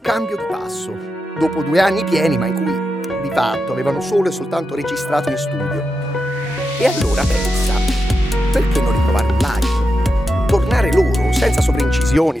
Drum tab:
CC |------------------------------------------------|------------------------------------------------|------------------------------------------------|------------------------------------------------|
HH |------------------------------------------------|------------------------------------------------|------------------------------------------------|------------------------------------------------|
SD |------------------------------------------------|------------------------------------------------|------------------------------------------------|------------------------------------------------|
BD |------------------------------------------------|------------------------------------------------|------------------------------------------------|------------------------------------------------|

CC |x-----------------------------------------------|------------------------------------------------|------------------------------------------------|
HH |x-----------x-----x-----x-----x-----x-----x-----|x-----------x-----x-x-x-x-----------x-----x-----|x-----------x-----x-----x-----x-----x-----x-----|
SD |------------------------o-----------------------|---------------r--o-----o-----------------------|------------------------o-----------------------|
BD |o-----o-----------------------o-----------------|------------------o-----------------o-----------|o-----o-----------------------o-----------------|